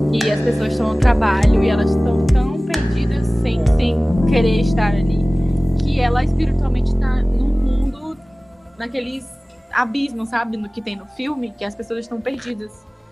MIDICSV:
0, 0, Header, 1, 4, 480
1, 0, Start_track
1, 0, Key_signature, -1, "major"
1, 0, Tempo, 817439
1, 841, Time_signature, 6, 3, 24, 8
1, 841, Tempo, 878477
1, 1801, Tempo, 977199
1, 5439, End_track
2, 0, Start_track
2, 0, Title_t, "Reed electric piano"
2, 0, Program_c, 0, 4
2, 0, Control_c, 0, 64, 127
2, 0, Note_on_c, 0, 55, 54
2, 0, Note_on_c, 0, 58, 62
2, 0, Note_on_c, 0, 62, 64
2, 0, Note_on_c, 0, 63, 63
2, 0, Note_on_c, 0, 66, 64
2, 0, Note_on_c, 0, 67, 70
2, 813, Note_off_c, 0, 63, 0
2, 818, Note_off_c, 0, 55, 0
2, 821, Note_off_c, 0, 58, 0
2, 828, Note_off_c, 0, 62, 0
2, 838, Note_on_c, 0, 51, 65
2, 849, Note_on_c, 0, 55, 64
2, 850, Note_off_c, 0, 67, 0
2, 857, Note_on_c, 0, 58, 52
2, 867, Note_on_c, 0, 62, 58
2, 873, Note_off_c, 0, 66, 0
2, 873, Note_on_c, 0, 66, 57
2, 895, Note_off_c, 0, 66, 0
2, 909, Note_on_c, 0, 67, 72
2, 2246, Note_on_c, 0, 53, 63
2, 2248, Note_off_c, 0, 51, 0
2, 2253, Note_off_c, 0, 55, 0
2, 2256, Note_off_c, 0, 58, 0
2, 2261, Note_off_c, 0, 62, 0
2, 2262, Note_on_c, 0, 55, 56
2, 2276, Control_c, 0, 64, 0
2, 2279, Note_on_c, 0, 57, 55
2, 2280, Note_off_c, 0, 67, 0
2, 2292, Note_on_c, 0, 60, 52
2, 2311, Note_on_c, 0, 64, 68
2, 2367, Control_c, 0, 64, 127
2, 4200, Note_off_c, 0, 53, 0
2, 4215, Note_off_c, 0, 55, 0
2, 4233, Note_off_c, 0, 57, 0
2, 4246, Note_off_c, 0, 60, 0
2, 4265, Note_off_c, 0, 64, 0
2, 4947, Control_c, 0, 64, 0
2, 5439, End_track
3, 0, Start_track
3, 0, Title_t, "Analog synth bass"
3, 0, Program_c, 1, 38
3, 0, Note_on_c, 1, 38, 84
3, 104, Note_off_c, 1, 38, 0
3, 134, Note_on_c, 1, 38, 80
3, 581, Note_off_c, 1, 38, 0
3, 607, Note_on_c, 1, 38, 84
3, 823, Note_off_c, 1, 38, 0
3, 849, Note_on_c, 1, 39, 85
3, 1292, Note_off_c, 1, 39, 0
3, 1316, Note_on_c, 1, 34, 42
3, 1363, Note_off_c, 1, 34, 0
3, 1566, Note_on_c, 1, 34, 76
3, 2018, Note_off_c, 1, 34, 0
3, 2040, Note_on_c, 1, 39, 86
3, 2254, Note_off_c, 1, 39, 0
3, 2277, Note_on_c, 1, 29, 80
3, 4091, Note_off_c, 1, 29, 0
3, 5439, End_track
4, 0, Start_track
4, 0, Title_t, "Drums"
4, 122, Note_on_c, 9, 42, 64
4, 124, Note_on_c, 9, 26, 106
4, 181, Note_off_c, 9, 42, 0
4, 183, Note_off_c, 9, 26, 0
4, 600, Note_on_c, 9, 36, 79
4, 602, Note_on_c, 9, 42, 57
4, 658, Note_off_c, 9, 36, 0
4, 661, Note_off_c, 9, 42, 0
4, 839, Note_on_c, 9, 42, 74
4, 842, Note_on_c, 9, 36, 101
4, 894, Note_off_c, 9, 42, 0
4, 897, Note_off_c, 9, 36, 0
4, 1308, Note_on_c, 9, 42, 57
4, 1310, Note_on_c, 9, 36, 75
4, 1362, Note_off_c, 9, 42, 0
4, 1365, Note_off_c, 9, 36, 0
4, 1555, Note_on_c, 9, 42, 75
4, 1557, Note_on_c, 9, 26, 98
4, 1609, Note_off_c, 9, 42, 0
4, 1611, Note_off_c, 9, 26, 0
4, 2034, Note_on_c, 9, 36, 73
4, 2037, Note_on_c, 9, 42, 50
4, 2083, Note_off_c, 9, 36, 0
4, 2086, Note_off_c, 9, 42, 0
4, 5439, End_track
0, 0, End_of_file